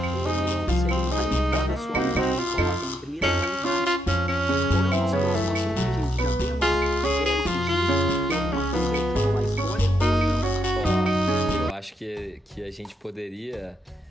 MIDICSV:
0, 0, Header, 1, 5, 480
1, 0, Start_track
1, 0, Tempo, 424028
1, 43, Time_signature, 4, 2, 24, 8
1, 13248, End_track
2, 0, Start_track
2, 0, Title_t, "Grand piano"
2, 0, Program_c, 0, 0
2, 0, Note_on_c, 0, 53, 78
2, 0, Note_on_c, 0, 65, 80
2, 0, Note_on_c, 0, 77, 78
2, 197, Note_off_c, 0, 53, 0
2, 198, Note_off_c, 0, 65, 0
2, 201, Note_off_c, 0, 77, 0
2, 285, Note_on_c, 0, 56, 72
2, 288, Note_on_c, 0, 68, 73
2, 294, Note_on_c, 0, 72, 71
2, 679, Note_off_c, 0, 56, 0
2, 681, Note_off_c, 0, 68, 0
2, 684, Note_off_c, 0, 72, 0
2, 772, Note_on_c, 0, 53, 82
2, 775, Note_on_c, 0, 65, 78
2, 778, Note_on_c, 0, 77, 80
2, 1163, Note_off_c, 0, 53, 0
2, 1165, Note_off_c, 0, 65, 0
2, 1167, Note_off_c, 0, 77, 0
2, 1253, Note_on_c, 0, 56, 72
2, 1257, Note_on_c, 0, 68, 74
2, 1261, Note_on_c, 0, 72, 67
2, 1644, Note_off_c, 0, 56, 0
2, 1647, Note_off_c, 0, 68, 0
2, 1649, Note_off_c, 0, 72, 0
2, 1734, Note_on_c, 0, 51, 79
2, 1736, Note_on_c, 0, 63, 80
2, 1740, Note_on_c, 0, 75, 81
2, 1928, Note_off_c, 0, 51, 0
2, 1929, Note_off_c, 0, 63, 0
2, 1931, Note_off_c, 0, 75, 0
2, 2210, Note_on_c, 0, 60, 89
2, 2210, Note_on_c, 0, 66, 88
2, 2211, Note_on_c, 0, 63, 89
2, 2362, Note_off_c, 0, 60, 0
2, 2362, Note_off_c, 0, 66, 0
2, 2363, Note_off_c, 0, 63, 0
2, 2446, Note_on_c, 0, 60, 92
2, 2447, Note_on_c, 0, 63, 91
2, 2448, Note_on_c, 0, 66, 93
2, 2600, Note_off_c, 0, 60, 0
2, 2601, Note_off_c, 0, 63, 0
2, 2601, Note_off_c, 0, 66, 0
2, 2925, Note_on_c, 0, 65, 89
2, 2925, Note_on_c, 0, 69, 86
2, 2926, Note_on_c, 0, 63, 84
2, 3080, Note_off_c, 0, 63, 0
2, 3080, Note_off_c, 0, 65, 0
2, 3080, Note_off_c, 0, 69, 0
2, 3644, Note_on_c, 0, 65, 85
2, 3647, Note_on_c, 0, 63, 84
2, 3647, Note_on_c, 0, 69, 88
2, 3799, Note_off_c, 0, 65, 0
2, 3801, Note_off_c, 0, 63, 0
2, 3801, Note_off_c, 0, 69, 0
2, 4123, Note_on_c, 0, 61, 77
2, 4127, Note_on_c, 0, 73, 68
2, 4131, Note_on_c, 0, 85, 73
2, 4519, Note_off_c, 0, 61, 0
2, 4521, Note_off_c, 0, 73, 0
2, 4523, Note_off_c, 0, 85, 0
2, 4602, Note_on_c, 0, 53, 75
2, 4604, Note_on_c, 0, 65, 70
2, 4609, Note_on_c, 0, 77, 72
2, 4998, Note_off_c, 0, 53, 0
2, 4999, Note_off_c, 0, 65, 0
2, 5002, Note_off_c, 0, 77, 0
2, 5082, Note_on_c, 0, 61, 79
2, 5083, Note_on_c, 0, 49, 84
2, 5088, Note_on_c, 0, 73, 84
2, 5478, Note_off_c, 0, 49, 0
2, 5478, Note_off_c, 0, 61, 0
2, 5482, Note_off_c, 0, 73, 0
2, 5559, Note_on_c, 0, 52, 72
2, 5564, Note_on_c, 0, 64, 72
2, 5567, Note_on_c, 0, 76, 68
2, 5760, Note_off_c, 0, 52, 0
2, 5762, Note_off_c, 0, 64, 0
2, 5764, Note_off_c, 0, 76, 0
2, 5800, Note_on_c, 0, 49, 82
2, 5802, Note_on_c, 0, 61, 86
2, 5806, Note_on_c, 0, 73, 80
2, 6000, Note_off_c, 0, 49, 0
2, 6001, Note_off_c, 0, 61, 0
2, 6003, Note_off_c, 0, 73, 0
2, 6040, Note_on_c, 0, 52, 69
2, 6045, Note_on_c, 0, 64, 76
2, 6048, Note_on_c, 0, 76, 75
2, 6436, Note_off_c, 0, 52, 0
2, 6439, Note_off_c, 0, 64, 0
2, 6441, Note_off_c, 0, 76, 0
2, 6523, Note_on_c, 0, 54, 73
2, 6524, Note_on_c, 0, 66, 78
2, 6529, Note_on_c, 0, 78, 75
2, 6918, Note_off_c, 0, 54, 0
2, 6919, Note_off_c, 0, 66, 0
2, 6921, Note_off_c, 0, 78, 0
2, 7001, Note_on_c, 0, 59, 73
2, 7006, Note_on_c, 0, 83, 75
2, 7007, Note_on_c, 0, 71, 74
2, 7396, Note_off_c, 0, 59, 0
2, 7400, Note_off_c, 0, 71, 0
2, 7400, Note_off_c, 0, 83, 0
2, 7484, Note_on_c, 0, 56, 78
2, 7486, Note_on_c, 0, 68, 74
2, 7489, Note_on_c, 0, 80, 72
2, 7878, Note_off_c, 0, 56, 0
2, 7879, Note_off_c, 0, 68, 0
2, 7881, Note_off_c, 0, 80, 0
2, 7960, Note_on_c, 0, 61, 74
2, 7965, Note_on_c, 0, 73, 78
2, 7966, Note_on_c, 0, 85, 76
2, 8355, Note_off_c, 0, 61, 0
2, 8358, Note_off_c, 0, 73, 0
2, 8359, Note_off_c, 0, 85, 0
2, 8436, Note_on_c, 0, 53, 74
2, 8439, Note_on_c, 0, 65, 74
2, 8444, Note_on_c, 0, 77, 72
2, 8833, Note_off_c, 0, 53, 0
2, 8835, Note_off_c, 0, 65, 0
2, 8837, Note_off_c, 0, 77, 0
2, 8920, Note_on_c, 0, 49, 80
2, 8928, Note_on_c, 0, 61, 86
2, 8929, Note_on_c, 0, 73, 85
2, 9315, Note_off_c, 0, 49, 0
2, 9320, Note_off_c, 0, 61, 0
2, 9321, Note_off_c, 0, 73, 0
2, 9401, Note_on_c, 0, 53, 72
2, 9403, Note_on_c, 0, 65, 76
2, 9410, Note_on_c, 0, 77, 73
2, 9599, Note_off_c, 0, 53, 0
2, 9600, Note_off_c, 0, 65, 0
2, 9604, Note_off_c, 0, 77, 0
2, 9645, Note_on_c, 0, 49, 78
2, 9650, Note_on_c, 0, 61, 88
2, 9652, Note_on_c, 0, 73, 81
2, 9841, Note_off_c, 0, 49, 0
2, 9844, Note_off_c, 0, 61, 0
2, 9845, Note_off_c, 0, 73, 0
2, 9880, Note_on_c, 0, 53, 73
2, 9884, Note_on_c, 0, 65, 75
2, 9886, Note_on_c, 0, 77, 73
2, 10275, Note_off_c, 0, 53, 0
2, 10277, Note_off_c, 0, 65, 0
2, 10278, Note_off_c, 0, 77, 0
2, 10363, Note_on_c, 0, 56, 73
2, 10365, Note_on_c, 0, 68, 77
2, 10370, Note_on_c, 0, 80, 71
2, 10756, Note_off_c, 0, 56, 0
2, 10758, Note_off_c, 0, 68, 0
2, 10760, Note_off_c, 0, 80, 0
2, 10843, Note_on_c, 0, 61, 70
2, 10851, Note_on_c, 0, 73, 74
2, 10854, Note_on_c, 0, 85, 74
2, 11236, Note_off_c, 0, 61, 0
2, 11241, Note_off_c, 0, 73, 0
2, 11243, Note_off_c, 0, 85, 0
2, 11322, Note_on_c, 0, 58, 73
2, 11325, Note_on_c, 0, 70, 74
2, 11328, Note_on_c, 0, 82, 70
2, 11716, Note_off_c, 0, 58, 0
2, 11717, Note_off_c, 0, 70, 0
2, 11719, Note_off_c, 0, 82, 0
2, 11806, Note_on_c, 0, 61, 74
2, 11808, Note_on_c, 0, 73, 75
2, 11814, Note_on_c, 0, 85, 74
2, 12198, Note_off_c, 0, 61, 0
2, 12199, Note_off_c, 0, 73, 0
2, 12203, Note_off_c, 0, 85, 0
2, 12291, Note_on_c, 0, 54, 77
2, 12293, Note_on_c, 0, 66, 74
2, 12296, Note_on_c, 0, 78, 73
2, 12681, Note_off_c, 0, 54, 0
2, 12682, Note_off_c, 0, 66, 0
2, 12684, Note_off_c, 0, 78, 0
2, 12763, Note_on_c, 0, 49, 87
2, 12765, Note_on_c, 0, 61, 83
2, 12769, Note_on_c, 0, 73, 86
2, 13156, Note_off_c, 0, 49, 0
2, 13157, Note_off_c, 0, 61, 0
2, 13160, Note_off_c, 0, 73, 0
2, 13248, End_track
3, 0, Start_track
3, 0, Title_t, "Tenor saxophone"
3, 0, Program_c, 1, 66
3, 0, Note_on_c, 1, 60, 93
3, 292, Note_on_c, 1, 63, 95
3, 309, Note_off_c, 1, 60, 0
3, 769, Note_off_c, 1, 63, 0
3, 1022, Note_on_c, 1, 60, 84
3, 1265, Note_on_c, 1, 63, 94
3, 1282, Note_off_c, 1, 60, 0
3, 1893, Note_off_c, 1, 63, 0
3, 1900, Note_on_c, 1, 57, 67
3, 1989, Note_on_c, 1, 58, 87
3, 2006, Note_off_c, 1, 57, 0
3, 2472, Note_on_c, 1, 60, 82
3, 2489, Note_off_c, 1, 58, 0
3, 2701, Note_on_c, 1, 65, 86
3, 2718, Note_off_c, 1, 60, 0
3, 3414, Note_off_c, 1, 65, 0
3, 3655, Note_on_c, 1, 61, 88
3, 4124, Note_on_c, 1, 65, 102
3, 4141, Note_off_c, 1, 61, 0
3, 4366, Note_off_c, 1, 65, 0
3, 4372, Note_on_c, 1, 65, 100
3, 4479, Note_off_c, 1, 65, 0
3, 4613, Note_on_c, 1, 61, 89
3, 4834, Note_off_c, 1, 61, 0
3, 4853, Note_on_c, 1, 61, 102
3, 5582, Note_on_c, 1, 60, 85
3, 5599, Note_off_c, 1, 61, 0
3, 5812, Note_on_c, 1, 59, 92
3, 5829, Note_off_c, 1, 60, 0
3, 6053, Note_on_c, 1, 57, 84
3, 6070, Note_off_c, 1, 59, 0
3, 7009, Note_off_c, 1, 57, 0
3, 7491, Note_on_c, 1, 65, 96
3, 7975, Note_on_c, 1, 68, 102
3, 7992, Note_off_c, 1, 65, 0
3, 8207, Note_off_c, 1, 68, 0
3, 8214, Note_on_c, 1, 68, 106
3, 8456, Note_on_c, 1, 65, 95
3, 8473, Note_off_c, 1, 68, 0
3, 8690, Note_off_c, 1, 65, 0
3, 8698, Note_on_c, 1, 65, 106
3, 9365, Note_off_c, 1, 65, 0
3, 9410, Note_on_c, 1, 63, 82
3, 9644, Note_on_c, 1, 61, 95
3, 9661, Note_off_c, 1, 63, 0
3, 9876, Note_off_c, 1, 61, 0
3, 9883, Note_on_c, 1, 59, 84
3, 10797, Note_off_c, 1, 59, 0
3, 11328, Note_on_c, 1, 63, 93
3, 11803, Note_on_c, 1, 66, 92
3, 11820, Note_off_c, 1, 63, 0
3, 12035, Note_off_c, 1, 66, 0
3, 12042, Note_on_c, 1, 66, 98
3, 12276, Note_on_c, 1, 63, 87
3, 12293, Note_off_c, 1, 66, 0
3, 12506, Note_off_c, 1, 63, 0
3, 12512, Note_on_c, 1, 63, 99
3, 13248, Note_off_c, 1, 63, 0
3, 13248, End_track
4, 0, Start_track
4, 0, Title_t, "Upright bass"
4, 0, Program_c, 2, 32
4, 0, Note_on_c, 2, 41, 86
4, 691, Note_off_c, 2, 41, 0
4, 760, Note_on_c, 2, 36, 85
4, 1438, Note_off_c, 2, 36, 0
4, 1481, Note_on_c, 2, 36, 89
4, 1930, Note_off_c, 2, 36, 0
4, 2197, Note_on_c, 2, 36, 87
4, 2380, Note_off_c, 2, 36, 0
4, 2436, Note_on_c, 2, 36, 97
4, 2620, Note_off_c, 2, 36, 0
4, 2917, Note_on_c, 2, 41, 87
4, 3100, Note_off_c, 2, 41, 0
4, 3636, Note_on_c, 2, 41, 94
4, 3820, Note_off_c, 2, 41, 0
4, 4600, Note_on_c, 2, 41, 88
4, 5279, Note_off_c, 2, 41, 0
4, 5320, Note_on_c, 2, 42, 85
4, 6454, Note_off_c, 2, 42, 0
4, 6519, Note_on_c, 2, 35, 90
4, 7197, Note_off_c, 2, 35, 0
4, 7238, Note_on_c, 2, 37, 86
4, 8372, Note_off_c, 2, 37, 0
4, 8437, Note_on_c, 2, 41, 92
4, 9115, Note_off_c, 2, 41, 0
4, 9157, Note_on_c, 2, 37, 88
4, 10290, Note_off_c, 2, 37, 0
4, 10358, Note_on_c, 2, 32, 90
4, 11035, Note_off_c, 2, 32, 0
4, 11076, Note_on_c, 2, 30, 85
4, 12209, Note_off_c, 2, 30, 0
4, 12282, Note_on_c, 2, 42, 88
4, 12957, Note_off_c, 2, 42, 0
4, 12998, Note_on_c, 2, 39, 89
4, 13248, Note_off_c, 2, 39, 0
4, 13248, End_track
5, 0, Start_track
5, 0, Title_t, "Drums"
5, 40, Note_on_c, 9, 75, 66
5, 48, Note_on_c, 9, 74, 65
5, 153, Note_off_c, 9, 75, 0
5, 162, Note_off_c, 9, 74, 0
5, 532, Note_on_c, 9, 73, 71
5, 645, Note_off_c, 9, 73, 0
5, 770, Note_on_c, 9, 73, 71
5, 883, Note_off_c, 9, 73, 0
5, 1005, Note_on_c, 9, 75, 65
5, 1007, Note_on_c, 9, 74, 68
5, 1118, Note_off_c, 9, 75, 0
5, 1120, Note_off_c, 9, 74, 0
5, 1489, Note_on_c, 9, 73, 66
5, 1602, Note_off_c, 9, 73, 0
5, 1725, Note_on_c, 9, 75, 69
5, 1730, Note_on_c, 9, 73, 66
5, 1838, Note_off_c, 9, 75, 0
5, 1843, Note_off_c, 9, 73, 0
5, 2206, Note_on_c, 9, 75, 95
5, 2214, Note_on_c, 9, 74, 88
5, 2319, Note_off_c, 9, 75, 0
5, 2327, Note_off_c, 9, 74, 0
5, 2450, Note_on_c, 9, 75, 98
5, 2451, Note_on_c, 9, 74, 88
5, 2563, Note_off_c, 9, 75, 0
5, 2564, Note_off_c, 9, 74, 0
5, 2922, Note_on_c, 9, 75, 94
5, 2932, Note_on_c, 9, 74, 91
5, 3035, Note_off_c, 9, 75, 0
5, 3045, Note_off_c, 9, 74, 0
5, 3646, Note_on_c, 9, 75, 92
5, 3651, Note_on_c, 9, 74, 93
5, 3759, Note_off_c, 9, 75, 0
5, 3764, Note_off_c, 9, 74, 0
5, 3883, Note_on_c, 9, 75, 66
5, 3888, Note_on_c, 9, 74, 66
5, 3996, Note_off_c, 9, 75, 0
5, 4001, Note_off_c, 9, 74, 0
5, 4367, Note_on_c, 9, 73, 69
5, 4480, Note_off_c, 9, 73, 0
5, 4609, Note_on_c, 9, 73, 71
5, 4723, Note_off_c, 9, 73, 0
5, 4846, Note_on_c, 9, 74, 70
5, 4847, Note_on_c, 9, 75, 64
5, 4960, Note_off_c, 9, 74, 0
5, 4961, Note_off_c, 9, 75, 0
5, 5327, Note_on_c, 9, 73, 71
5, 5440, Note_off_c, 9, 73, 0
5, 5566, Note_on_c, 9, 75, 68
5, 5568, Note_on_c, 9, 73, 67
5, 5679, Note_off_c, 9, 75, 0
5, 5681, Note_off_c, 9, 73, 0
5, 5810, Note_on_c, 9, 74, 73
5, 5924, Note_off_c, 9, 74, 0
5, 6285, Note_on_c, 9, 75, 64
5, 6290, Note_on_c, 9, 73, 70
5, 6398, Note_off_c, 9, 75, 0
5, 6403, Note_off_c, 9, 73, 0
5, 6525, Note_on_c, 9, 73, 71
5, 6638, Note_off_c, 9, 73, 0
5, 6763, Note_on_c, 9, 74, 66
5, 6876, Note_off_c, 9, 74, 0
5, 7001, Note_on_c, 9, 75, 66
5, 7115, Note_off_c, 9, 75, 0
5, 7239, Note_on_c, 9, 73, 70
5, 7352, Note_off_c, 9, 73, 0
5, 7486, Note_on_c, 9, 73, 68
5, 7599, Note_off_c, 9, 73, 0
5, 7719, Note_on_c, 9, 75, 70
5, 7723, Note_on_c, 9, 74, 71
5, 7832, Note_off_c, 9, 75, 0
5, 7836, Note_off_c, 9, 74, 0
5, 8206, Note_on_c, 9, 73, 70
5, 8320, Note_off_c, 9, 73, 0
5, 8445, Note_on_c, 9, 73, 77
5, 8558, Note_off_c, 9, 73, 0
5, 8683, Note_on_c, 9, 75, 63
5, 8685, Note_on_c, 9, 74, 68
5, 8796, Note_off_c, 9, 75, 0
5, 8798, Note_off_c, 9, 74, 0
5, 9160, Note_on_c, 9, 73, 72
5, 9273, Note_off_c, 9, 73, 0
5, 9400, Note_on_c, 9, 73, 70
5, 9400, Note_on_c, 9, 75, 71
5, 9513, Note_off_c, 9, 73, 0
5, 9513, Note_off_c, 9, 75, 0
5, 9645, Note_on_c, 9, 74, 69
5, 9759, Note_off_c, 9, 74, 0
5, 10122, Note_on_c, 9, 75, 66
5, 10124, Note_on_c, 9, 73, 71
5, 10235, Note_off_c, 9, 75, 0
5, 10237, Note_off_c, 9, 73, 0
5, 10369, Note_on_c, 9, 73, 69
5, 10482, Note_off_c, 9, 73, 0
5, 10605, Note_on_c, 9, 74, 68
5, 10719, Note_off_c, 9, 74, 0
5, 10838, Note_on_c, 9, 75, 64
5, 10952, Note_off_c, 9, 75, 0
5, 11084, Note_on_c, 9, 73, 72
5, 11198, Note_off_c, 9, 73, 0
5, 11324, Note_on_c, 9, 73, 68
5, 11437, Note_off_c, 9, 73, 0
5, 11561, Note_on_c, 9, 75, 67
5, 11564, Note_on_c, 9, 74, 72
5, 11674, Note_off_c, 9, 75, 0
5, 11677, Note_off_c, 9, 74, 0
5, 12044, Note_on_c, 9, 73, 71
5, 12157, Note_off_c, 9, 73, 0
5, 12289, Note_on_c, 9, 73, 75
5, 12402, Note_off_c, 9, 73, 0
5, 12523, Note_on_c, 9, 75, 65
5, 12524, Note_on_c, 9, 74, 68
5, 12636, Note_off_c, 9, 75, 0
5, 12638, Note_off_c, 9, 74, 0
5, 13010, Note_on_c, 9, 73, 69
5, 13124, Note_off_c, 9, 73, 0
5, 13248, End_track
0, 0, End_of_file